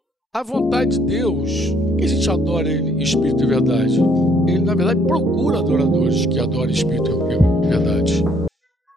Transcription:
0.54 3.10 D#2 medium
0.54 3.10 D#3 medium
0.54 3.07 G#3 medium
0.54 3.94 G#3 medium
0.54 3.08 A#3 medium
0.54 3.10 C#4 medium
0.54 3.09 C#4 medium
0.54 3.09 D#4 medium
0.59 3.10 F4 medium
3.12 3.97 C3 medium
3.12 3.98 G#3 medium
3.12 3.97 A#3 medium
3.12 3.98 A#3 medium
3.12 3.98 C4 medium
3.12 3.97 E4 medium
3.12 3.99 E4 medium
3.12 3.99 G4 medium
3.97 7.37 F2 medium
3.97 8.48 D#3 medium
3.97 7.36 F3 medium
3.97 4.04 G3 medium
3.97 7.37 G#3 medium
3.97 7.37 C4 medium
3.97 7.38 D#4 medium
3.97 7.37 G4 medium
4.02 7.40 G#3 medium
4.02 6.53 G4 medium
5.05 5.26 G4 medium
5.05 5.25 C5 medium
5.26 5.47 F4 medium
5.26 5.47 A#4 medium
5.48 5.68 D#4 medium
5.48 5.68 G#4 medium
5.69 5.90 C4 medium
5.69 5.90 G4 medium
5.91 7.16 C4 medium
5.91 7.15 F4 medium
6.77 6.98 F4 medium
6.77 6.97 A#4 medium
6.99 7.19 G4 medium
6.99 7.19 C5 medium
7.20 7.61 A#4 medium
7.20 7.61 D#5 medium
7.39 8.48 D#2 medium
7.39 8.48 F3 medium
7.39 8.48 G#3 medium
7.39 8.48 A#3 medium
7.39 8.48 C#4 medium
7.39 8.48 D#4 medium
7.39 kick loud
7.44 8.48 G#4 medium
8.27 clap loud

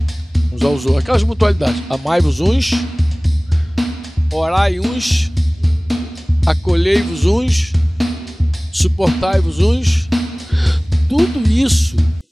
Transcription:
0.08 closed hi-hat medium
0.08 tambourine medium
0.34 kick medium
0.34 snare soft
0.34 closed hi-hat medium
0.34 tambourine medium
0.61 snare loud
0.61 closed hi-hat medium
0.61 tambourine medium
0.88 kick medium
0.88 closed hi-hat medium
0.88 tambourine medium
1.01 closed hi-hat soft
1.14 kick loud
1.14 closed hi-hat medium
1.14 tambourine medium
1.41 kick medium
1.41 snare soft
1.41 closed hi-hat medium
1.41 tambourine medium
1.67 snare loud
1.67 closed hi-hat medium
1.67 tambourine medium
1.92 closed hi-hat medium
1.92 tambourine medium
2.07 closed hi-hat medium
2.20 kick medium
2.20 closed hi-hat medium
2.20 tambourine medium
2.46 kick medium
2.46 snare soft
2.46 closed hi-hat medium
2.46 tambourine soft
2.72 snare loud
2.72 closed hi-hat medium
2.72 tambourine loud
2.99 kick medium
2.99 closed hi-hat medium
2.99 tambourine medium
3.11 closed hi-hat medium
3.24 kick loud
3.24 closed hi-hat medium
3.24 tambourine medium
3.51 kick medium
3.51 snare soft
3.51 closed hi-hat medium
3.51 tambourine soft
3.78 snare loud
3.78 closed hi-hat medium
3.78 tambourine medium
4.03 closed hi-hat medium
4.03 tambourine medium
4.17 kick medium
4.31 closed hi-hat medium
4.31 tambourine medium
4.56 kick medium
4.56 closed hi-hat medium
4.56 tambourine soft
4.82 snare loud
4.82 closed hi-hat medium
4.82 tambourine loud
5.10 kick medium
5.10 closed hi-hat medium
5.10 tambourine medium
5.37 kick loud
5.37 closed hi-hat medium
5.37 tambourine medium
5.63 kick medium
5.63 snare soft
5.63 closed hi-hat medium
5.63 tambourine soft
5.90 snare loud
5.90 closed hi-hat medium
5.90 tambourine loud
6.15 closed hi-hat medium
6.15 tambourine medium
6.29 kick medium
6.42 kick medium
6.42 closed hi-hat medium
6.42 tambourine medium
6.69 kick medium
6.69 closed hi-hat medium
6.69 tambourine soft
6.94 snare loud
6.94 closed hi-hat medium
6.94 tambourine medium
7.21 kick medium
7.21 closed hi-hat medium
7.21 tambourine medium
7.48 kick loud
7.48 closed hi-hat medium
7.48 tambourine medium
7.74 kick medium
7.74 snare soft
7.74 closed hi-hat medium
7.74 tambourine soft
8.00 snare loud
8.00 closed hi-hat medium
8.00 tambourine medium
8.27 closed hi-hat medium
8.27 tambourine medium
8.40 kick medium
8.54 closed hi-hat medium
8.54 tambourine medium
8.79 kick medium
8.79 closed hi-hat medium
8.79 tambourine soft
9.06 snare loud
9.06 closed hi-hat medium
9.06 tambourine loud
9.33 kick medium
9.33 closed hi-hat medium
9.33 tambourine medium
9.60 kick loud
9.60 closed hi-hat medium
9.60 tambourine medium
9.86 kick medium
9.86 snare soft
9.86 closed hi-hat medium
9.86 tambourine soft
10.12 snare loud
10.12 closed hi-hat medium
10.12 tambourine loud
10.38 closed hi-hat medium
10.38 tambourine medium
10.52 kick medium
10.66 kick medium
10.66 closed hi-hat medium
10.66 tambourine medium
10.92 kick medium
10.92 snare soft
10.92 closed hi-hat medium
10.92 tambourine soft
11.18 snare loud
11.18 closed hi-hat medium
11.18 tambourine medium
11.45 kick medium
11.45 closed hi-hat medium
11.45 tambourine medium
11.71 kick loud
11.71 closed hi-hat medium
11.71 tambourine medium
11.98 kick medium
11.98 snare soft
11.98 closed hi-hat medium
11.98 tambourine medium

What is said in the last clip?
uns aos outros. Aquelas mutualidades. Amai-vos uns, orai uns acolhei-vos uns, suportai-vos uns. Tudo isso,